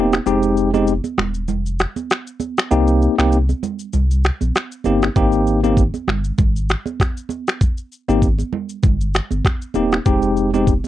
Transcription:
Already playing: sub bass D#1, tine electric piano A#3 C4 D#4 G4
0.13 finger snap, cross-stick, shaker
0.26 sub bass F1, tine electric piano G#3 C4 D#4 G4, shaker
0.43 shaker
0.57 shaker
0.74 tine electric piano G#3 C4 D#4 G4, high conga, shaker
0.87 shaker
1.04 high conga, shaker
1.18 sub bass D#1, finger snap, cross-stick, low conga
1.34 shaker
1.48 sub bass F1, low conga, shaker
1.66 shaker
1.79 finger snap, cross-stick, shaker
1.96 high conga, shaker
2.10 finger snap, cross-stick, shaker
2.27 shaker
2.40 high conga, shaker
2.57 finger snap, cross-stick, shaker
2.71 sub bass C2, tine electric piano A#3 C4 D#4 G4, shaker
2.87 shaker
3.02 shaker
3.18 sub bass C2, tine electric piano A#3 C4 D#4 G4, finger snap, cross-stick, high conga, shaker
3.32 shaker
3.49 high conga, shaker
3.63 low conga, shaker
3.79 shaker
3.93 sub bass C2, low conga, shaker
4.11 shaker
4.24 finger snap, cross-stick, shaker
4.41 sub bass A#1, high conga, shaker
4.55 finger snap, cross-stick, shaker
4.72 shaker
4.84 sub bass G1, tine electric piano A#3 C4 D#4 G4, high conga, shaker
5.02 finger snap, cross-stick, shaker
5.16 sub bass G#1, tine electric piano A#3 C4 D#4 G4, kick, shaker
5.32 shaker
5.47 shaker
5.63 tine electric piano A#3 C4 D#4 G4, high conga, shaker
5.77 kick, shaker
5.94 high conga, shaker
6.08 sub bass G1, finger snap, cross-stick, low conga
6.24 shaker
6.38 sub bass G#1, kick, low conga, shaker
6.56 shaker
6.69 finger snap, cross-stick, shaker
6.86 high conga, shaker
7.00 finger snap, kick, cross-stick, shaker
7.17 shaker
7.29 high conga, shaker
7.47 finger snap, cross-stick, shaker
7.61 kick, shaker
7.78 shaker
7.92 shaker
8.08 sub bass G#1, tine electric piano A#3 C4 D#4 G4, high conga, shaker
8.22 kick, shaker
8.39 high conga, shaker
8.53 low conga
8.69 shaker
8.83 sub bass G1, kick, low conga, shaker
9.01 shaker
9.14 finger snap, cross-stick, shaker
9.31 sub bass G1, high conga, shaker
9.45 finger snap, kick, cross-stick, shaker
9.62 shaker
9.74 sub bass D#1, tine electric piano A#3 C4 D#4 G4, high conga, shaker
9.92 finger snap, cross-stick, shaker
10.06 sub bass F1, tine electric piano G#3 C4 D#4 G4, kick, shaker
10.22 shaker
10.37 shaker
10.53 tine electric piano G#3 C4 D#4 G4, high conga, shaker
10.67 kick, shaker
10.84 high conga, shaker

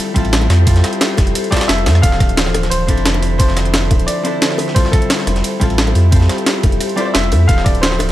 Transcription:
Already playing: hollow-body jazz guitar G3 C4 E4 F4 A4, ambient pad G4 A4 C5
0.14 sub bass A1, hollow-body jazz guitar G3 C4 E4 F4 A4, kick, closed hi-hat, ride
0.25 ride
0.33 snare, closed hi-hat, ride
0.41 ride, high bongo
0.50 sub bass F2, snare, open hi-hat, ride
0.65 hollow-body jazz guitar G3 C4 E4 F4 A4, kick, closed hi-hat, ride
0.76 snare, closed hi-hat
0.84 cross-stick, snare, closed hi-hat, ride
0.93 closed hi-hat
1.01 snare, closed hi-hat, ride
1.18 sub bass F1, kick, cross-stick, snare, closed hi-hat, ride, high bongo
1.27 closed hi-hat
1.35 cross-stick, closed hi-hat, ride
1.44 closed hi-hat
1.50 hollow-body jazz guitar G3 C4 E4 F4 A4, grand piano D5, kick, snare, closed hi-hat, ride
1.57 snare, ride
1.61 snare, ride
1.68 sub bass F1, grand piano E5, snare, closed hi-hat, ride
1.78 ride
1.86 sub bass F2, snare, open hi-hat, ride, high bongo
1.95 cross-stick, ride
2.02 sub bass D1, ambient pad D3, hollow-body jazz guitar E3 F3 C4 D4 A4, grand piano F5, kick, closed hi-hat, ride
2.12 snare
2.20 kick, cross-stick, closed hi-hat, ride
2.29 closed hi-hat
2.37 snare, closed hi-hat, ride
2.46 snare
2.54 sub bass D1, cross-stick, closed hi-hat, ride, high bongo
2.63 snare, closed hi-hat
2.70 sub bass D1, grand piano C5, closed hi-hat, ride
2.87 sub bass F1, hollow-body jazz guitar F3 C4 D4 E4 A4, kick, closed hi-hat, ride
2.98 ride
3.06 snare, closed hi-hat, ride
3.14 ride, high bongo
3.22 open hi-hat, ride
3.38 hollow-body jazz guitar F3 C4 D4 E4 A4, grand piano C5, kick, closed hi-hat, ride
3.48 snare
3.57 cross-stick, snare, closed hi-hat, ride
3.65 closed hi-hat
3.74 snare, closed hi-hat, ride
3.91 sub bass D1, kick, closed hi-hat, ride, high bongo
3.99 closed hi-hat
4.07 grand piano D5, cross-stick, closed hi-hat, ride
4.23 hollow-body jazz guitar F3 C4 D4 E4 A4, closed hi-hat, ride
4.42 snare, closed hi-hat, ride
4.51 snare
4.58 open hi-hat, ride, high bongo
4.68 snare
4.74 hollow-body jazz guitar G3 C4 E4 F4 A4, ambient pad G4 A4, grand piano C5, kick, closed hi-hat, ride
4.85 snare
4.92 grand piano A4, kick, cross-stick, closed hi-hat, ride
5.02 closed hi-hat
5.10 snare, closed hi-hat, ride
5.19 snare
5.27 sub bass F1, cross-stick, closed hi-hat, ride, high bongo
5.36 snare, closed hi-hat
5.44 closed hi-hat, ride
5.60 sub bass A1, hollow-body jazz guitar G3 C4 E4 F4 A4, kick, closed hi-hat, ride
5.70 ride
5.78 snare, closed hi-hat, ride
5.87 ride, high bongo
5.95 sub bass F2, open hi-hat, ride
6.11 hollow-body jazz guitar G3 C4 E4 F4 A4, kick, closed hi-hat, ride
6.21 snare
6.29 cross-stick, snare, closed hi-hat, ride
6.38 closed hi-hat
6.46 snare, closed hi-hat, ride
6.63 sub bass F1, kick, closed hi-hat, ride, high bongo
6.72 closed hi-hat
6.81 cross-stick, closed hi-hat, ride
6.89 closed hi-hat
6.96 hollow-body jazz guitar G3 C4 E4 F4 A4, grand piano D5, closed hi-hat, ride
7.00 grand piano C5
7.05 grand piano D5
7.14 sub bass F1, grand piano E5, snare, closed hi-hat, ride
7.24 ride
7.32 sub bass F2, open hi-hat, ride, high bongo
7.47 sub bass D1, ambient pad D3 C5 D5, hollow-body jazz guitar F3 C4 D4 E4 A4, grand piano F5, kick, closed hi-hat, ride
7.58 snare
7.64 grand piano D5, kick, cross-stick, closed hi-hat, ride
7.75 closed hi-hat
7.81 grand piano C5, snare, closed hi-hat, ride
7.92 snare
7.99 sub bass D1, cross-stick, closed hi-hat, ride, high bongo

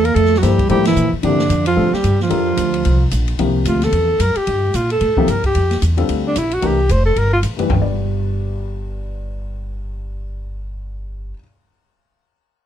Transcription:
Already playing: upright bass E2
0.04 bass clarinet A#3, alto saxophone A#4, ride
0.15 upright bass F2, bass clarinet A3, alto saxophone A4, ride
0.25 snare
0.34 bass clarinet F#3, alto saxophone F#4, snare
0.42 upright bass G2, grand piano F3 A#3 E4 A4 C5, bass clarinet G3, alto saxophone G4, snare, hi-hat pedal, ride
0.59 kick, ride
0.69 upright bass A2, grand piano F3 A#3 E4 A4 C5, bass clarinet G3, alto saxophone G4, ride
0.85 bass clarinet E3, alto saxophone E4, snare, ride
0.96 upright bass A#2, hi-hat pedal
1.12 muted upright bass stroke
1.23 upright bass G2, grand piano C3 F3 A#3 E4 G4, bass clarinet D3, alto saxophone D4, ride
1.39 snare
1.49 upright bass F2, hi-hat pedal, ride
1.66 bass clarinet F3, alto saxophone F4, ride
1.76 upright bass A2, grand piano D3 G3 C4 F4 A4
1.93 bass clarinet G3, alto saxophone G4, muted upright bass stroke, snare
2.04 upright bass G2, hi-hat pedal, ride
2.20 bass clarinet F3, alto saxophone F4, snare
2.29 upright bass F2, grand piano F3 D4 G4 A4 A#4, ride
2.57 upright bass D2, hi-hat pedal, ride
2.74 ride
2.85 upright bass C2, ride
3.11 upright bass A#1, hi-hat pedal, ride
3.28 ride
3.39 upright bass C2, grand piano C3 F3 A#3 E4 G4, ride
3.65 upright bass D2, alto saxophone F4, hi-hat pedal, ride
3.82 alto saxophone A4, snare, ride
3.92 upright bass E2, ride
4.19 upright bass F#2, alto saxophone A#4, hi-hat pedal, ride
4.36 alto saxophone G4, muted upright bass stroke, ride
4.47 upright bass G2, ride
4.74 upright bass A#2, alto saxophone F4, hi-hat pedal, ride
4.90 alto saxophone A4, ride
5.01 upright bass A2, ride
5.17 grand piano C3 F3 A#3 E4 G4, muted upright bass stroke, kick
5.28 upright bass G2, alto saxophone A#4, hi-hat pedal, ride
5.44 alto saxophone G4, kick, ride
5.55 upright bass F2, ride
5.71 snare, ride
5.82 upright bass E2, hi-hat pedal, ride
5.97 grand piano D3 G3 C4 F4 A4, ride
6.09 upright bass D2, ride
6.27 alto saxophone D4
6.36 upright bass A#1, alto saxophone E4, hi-hat pedal, ride
6.51 alto saxophone F#4, ride
6.61 upright bass C2, grand piano E3 A3 D4 G4 A#4, ride
6.66 alto saxophone G4
6.89 upright bass F1, alto saxophone C5, hi-hat pedal, ride
7.06 alto saxophone A4
7.16 upright bass G1, alto saxophone A#4, ride
7.33 alto saxophone F4
7.43 upright bass A1, hi-hat pedal, ride
7.57 grand piano G2 E3 A3 D4 G4 B4, muted upright bass stroke, ride
7.63 grand piano G3
7.69 upright bass G1, grand piano D4, kick, floor tom
7.75 grand piano B4
7.82 grand piano D5

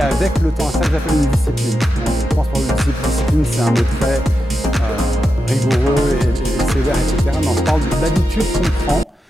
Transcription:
Already playing: analog synth pad G#3 A#4 C5
0.01 closed hi-hat, low conga
0.11 fm bass A#1, synth stab C#3 G#3 A#3 C#4, closed hi-hat, open hi-hat, high bongo, low conga
0.25 closed hi-hat
0.36 fm bass A#1, kick, closed hi-hat
0.59 closed hi-hat, open hi-hat, high bongo, low conga
0.74 fm bass A#1, synth stab C#3 G#3 A#3 C4, closed hi-hat
0.84 kick, snare, clap, closed hi-hat
0.98 closed hi-hat, high bongo
1.08 fm bass A#1, synth stab C#3 G#3 A#3 C4, closed hi-hat, open hi-hat
1.23 closed hi-hat
1.33 kick, closed hi-hat
1.47 fm bass A#2, high bongo, high conga
1.57 closed hi-hat, open hi-hat
1.72 closed hi-hat
1.82 fm bass F2, kick, snare, clap, closed hi-hat, high bongo
1.96 closed hi-hat, low conga
2.06 fm bass A#1, synth stab C#3 G#3 A#3 C4, closed hi-hat, open hi-hat, low conga
2.20 closed hi-hat
2.31 fm bass A#1, kick, closed hi-hat, high bongo
2.55 closed hi-hat, open hi-hat, low conga
2.69 fm bass A#1, synth stab C#3 G#3 A#3 C4, closed hi-hat, high bongo
2.79 kick, snare, clap, closed hi-hat, open hi-hat
2.93 snare
3.03 fm bass A#1, synth stab C#3 G#3 A#3 C4, snare, closed hi-hat, open hi-hat
3.18 snare, closed hi-hat, high bongo
3.28 kick, closed hi-hat
3.42 fm bass A#2, snare
3.52 closed hi-hat, open hi-hat, high bongo
3.66 synth stab C#3 G#3 A#3 C4, closed hi-hat
3.77 fm bass F2, kick, snare, clap, closed hi-hat
3.91 closed hi-hat, low conga
4.00 fm bass A#1, synth stab C#3 G#3 A#3 C#4, closed hi-hat, open hi-hat, high bongo, low conga
4.16 closed hi-hat
4.26 fm bass A#1, kick, closed hi-hat
4.40 high bongo
4.50 closed hi-hat, open hi-hat, low conga
4.64 fm bass A#1, synth stab C#3 G#3 A#3 C4, closed hi-hat
4.75 kick, snare, clap, closed hi-hat
4.89 closed hi-hat, high bongo
4.98 fm bass A#1, synth stab C#3 G#3 A#3 C4, closed hi-hat, open hi-hat
5.13 closed hi-hat
5.23 kick, closed hi-hat, high bongo
5.38 fm bass A#2, high conga
5.48 closed hi-hat, open hi-hat
5.62 closed hi-hat, high conga
5.72 fm bass F2, kick, snare, clap, closed hi-hat, high bongo
5.86 synth stab C#3 G#3 A#3 D#4, closed hi-hat, low conga
5.96 fm bass F1, synth stab D#3 F3 G#3 F4, analog synth pad D#4 F4, snare, open hi-hat, low conga
6.10 closed hi-hat, high bongo, high conga
6.21 fm bass F1, violin section A#4 A#5, kick, closed hi-hat, high bongo, shaker
6.35 shaker
6.45 closed hi-hat, open hi-hat, low conga
6.59 fm bass F1, synth stab D#3 F3 G#3 C4, closed hi-hat, shaker
6.70 kick, snare, clap, closed hi-hat, high bongo, shaker
6.84 snare, shaker
6.93 fm bass F1, synth stab D#3 F3 G#3 C4, snare, closed hi-hat, open hi-hat
7.08 snare, closed hi-hat, high bongo, shaker
7.18 kick, closed hi-hat, shaker
7.32 fm bass F2, snare, shaker
7.43 closed hi-hat, open hi-hat
7.57 synth stab D#3 F3 G#3 C4, closed hi-hat, high bongo, shaker
7.67 fm bass C2, kick, snare, clap, closed hi-hat, shaker
7.81 closed hi-hat, low conga, shaker
7.91 fm bass F1, synth stab D#3 F3 G#3 D#4, closed hi-hat, open hi-hat, high bongo, low conga
8.05 closed hi-hat, shaker
8.16 fm bass F1, kick, closed hi-hat, shaker
8.30 shaker
8.40 closed hi-hat, open hi-hat, high bongo, low conga
8.54 fm bass F1, synth stab D#3 F3 G#3 A#3, closed hi-hat, shaker
8.65 kick, snare, clap, closed hi-hat, shaker
8.79 closed hi-hat, high bongo, shaker
8.88 fm bass F1, synth stab D#3 F3 G#3 C4, closed hi-hat, open hi-hat

